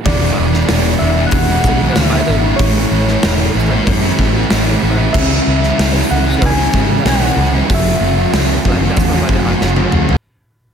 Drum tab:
CC |----------------|----------------|x---------------|----------------|
HH |o---o---o---o---|o---o---o---o---|----o---o---o---|o---o---o-------|
SD |---oo-------o---|---oo-----o-o---|---oo-----o-o---|----o-------o---|
T1 |----------------|----------------|----------------|-------------o--|
T2 |----------------|----------------|----------------|--------------o-|
FT |----------------|----------------|----------------|---------------o|
BD |o-------o-o-----|o-------o-o-----|o-------o-o-----|o-----o-o-o-----|